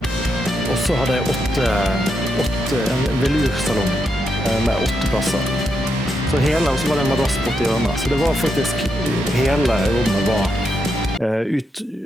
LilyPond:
<<
  \new Staff \with { instrumentName = "Lead electric guitar" } { \time 4/4 \key bes \lydian \tempo 4 = 150 c''4 d''4 e''8 g''4~ g''16 g''16 | f''4 d''8 d''4 r4. | c''4 d''4 f''8 g''4~ g''16 g''16 | e''4 d''8 d''4 r4. |
c''4 d''4 e''8 g''4~ g''16 g''16 | f''4 d''8 d''4 r4. | c''4 d''4 f''8 g''4~ g''16 r16 | }
  \new Staff \with { instrumentName = "Overdriven electric guitar" } { \time 4/4 \key bes \lydian <bes, f bes d' f' bes'>2 <c g c' e' g' c''>2 | <bes, f bes d' f' bes'>2~ <bes, f bes d' f' bes'>8 <bes, f bes d' f' bes'>8 <bes, f bes d' f' bes'>4 | <g, d g bes d' g'>2~ <g, d g bes d' g'>8 <g, d g bes d' g'>8 <g, d g bes d' g'>4 | <c g c' e' g' c''>2~ <c g c' e' g' c''>8 <c g c' e' g' c''>8 <c g c' e' g' c''>4 |
<bes, f bes d' f' bes'>2 <c g c' e' g' c''>2 | <bes, f bes d' f' bes'>2~ <bes, f bes d' f' bes'>8 <bes, f bes d' f' bes'>8 <bes, f bes d' f' bes'>4 | <g, d g bes d' g'>2~ <g, d g bes d' g'>8 <g, d g bes d' g'>8 <g, d g bes d' g'>4 | }
  \new Staff \with { instrumentName = "Distorted electric guitar" } { \clef bass \time 4/4 \key bes \lydian <bes, f bes>2 <c g c'>2 | <bes, f bes>2~ <bes, f bes>8 <bes, f bes>8 <bes, f bes>4 | <g, d g>2~ <g, d g>8 <g, d g>8 <g, d g>4 | <c g c'>2~ <c g c'>8 <c g c'>8 <c g c'>4 |
<bes, f bes>2 <c g c'>2 | <bes, f bes>2~ <bes, f bes>8 <bes, f bes>8 <bes, f bes>4 | <g, d g>2~ <g, d g>8 <g, d g>8 <g, d g>4 | }
  \new Staff \with { instrumentName = "Overdriven electric guitar" } { \clef bass \time 4/4 \key bes \lydian <bes, f bes>4. <bes, f bes>8 <c g c'>4. <c g c'>8 | <bes, f bes>4. <bes, f bes>4. <bes, f bes>4 | <g, d g>4. <g, d g>4. <g, d g>4 | <c g c'>4. <c g c'>4. <c g c'>4 |
<bes, f bes>4. <bes, f bes>8 <c g c'>4. <c g c'>8 | <bes, f bes>4. <bes, f bes>4. <bes, f bes>4 | <g, d g>4. <g, d g>4. <g, d g>4 | }
  \new Staff \with { instrumentName = "Fingered electric bass" } { \clef bass \time 4/4 \key bes \lydian r8 bes,,8 bes,,8 bes,,8 c,8 c,8 a,,4 | bes,,8 bes,,8 bes,,4 bes,,8 bes,,8 bes,,8 bes,,8 | g,,8 g,,8 g,,8 g,,8 g,,8 g,,8 g,,4 | c,8 c,8 c,4 c,8 c,8 c,8 c,8 |
bes,,8 bes,,8 bes,,8 b,,8 c,8 c,8 c,4 | bes,,8 bes,,8 bes,,4 bes,,8 bes,,8 bes,,8 fis,,8 | g,,8 g,,8 g,,8 g,,8 g,,8 g,,8 bes,,4 | }
  \new DrumStaff \with { instrumentName = "Drums" } \drummode { \time 4/4 <cymc bd>8 <bd cymr>8 <cymr sn>8 cymr8 <bd cymr>8 cymr8 <cymr sn>8 <bd cymr>8 | <bd cymr>8 <bd cymr>8 <cymr sn>8 cymr16 sn16 <bd cymr>8 cymr8 <cymr sn>8 <bd cymr>8 | <bd cymr>16 sn16 <bd cymr>8 <cymr sn>8 cymr8 <bd cymr>8 cymr8 <cymr sn>8 <bd cymr>8 | <bd cymr>8 <bd cymr>8 <cymr sn>8 cymr16 sn16 <bd cymr>8 cymr8 sn16 tommh16 toml16 tomfh16 |
<cymc bd cymr>8 <bd cymr>8 <cymr sn>8 cymr16 sn16 <bd cymr>8 cymr8 <cymr sn>8 <bd cymr>8 | <bd cymr>16 sn16 <bd cymr>8 <cymr sn>8 cymr16 sn16 <bd cymr>8 cymr8 <cymr sn>8 <bd cymr>8 | <bd cymr>16 sn16 <bd cymr>8 <cymr sn>8 cymr16 sn16 <bd cymr>8 cymr8 <cymr sn>8 <bd cymr>8 | }
>>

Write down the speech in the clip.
Mm. Og så hadde jeg åtte, åtte, en velursalong eh, med åtte plasser. Så hele, Og så var det en madrass borti hjørnet. Så det var faktisk Hele rommet var ut,